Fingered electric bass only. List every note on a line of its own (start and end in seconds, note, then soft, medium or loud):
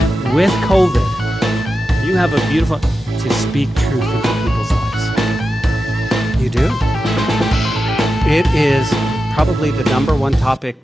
0.01 0.18 A1 medium
0.26 0.42 A1 medium
0.49 0.65 A1 medium
0.72 0.88 A1 medium
0.95 1.12 A1 medium
1.19 1.35 A1 medium
1.43 1.59 A1 medium
1.67 1.83 A1 medium
1.89 2.06 A1 medium
2.14 2.30 A1 medium
2.36 2.53 A1 medium
2.60 2.76 A1 medium
2.83 3.00 A1 medium
3.06 3.23 A1 medium
3.30 3.47 A1 medium
3.54 3.70 A1 medium
3.76 3.93 A1 loud
4.00 4.17 A1 medium
4.24 4.40 A1 medium
4.47 4.63 A1 medium
4.71 4.87 A1 medium
4.94 5.10 A1 medium
5.17 5.34 A1 medium
5.40 5.57 A1 medium
5.64 5.80 A1 loud
5.88 6.04 A1 medium
6.11 6.27 A1 medium
6.34 6.51 A1 medium
6.57 6.74 A1 medium
6.81 6.97 A1 medium
7.05 7.21 A1 medium
7.29 7.45 A1 medium
7.51 7.68 A1 loud
7.75 7.92 A1 medium
7.99 8.15 A1 medium
8.21 8.38 A1 medium
8.45 8.62 A1 medium
8.69 8.85 A1 medium
8.91 9.08 A1 medium
9.16 9.32 A1 medium
9.39 9.55 A1 loud
9.62 9.79 A1 medium
9.85 10.02 A1 medium
10.10 10.26 A1 medium
10.33 10.49 A1 medium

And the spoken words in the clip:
with COVID. You have a beautiful to speak truth into people's lives. You do. It is probably the number one topic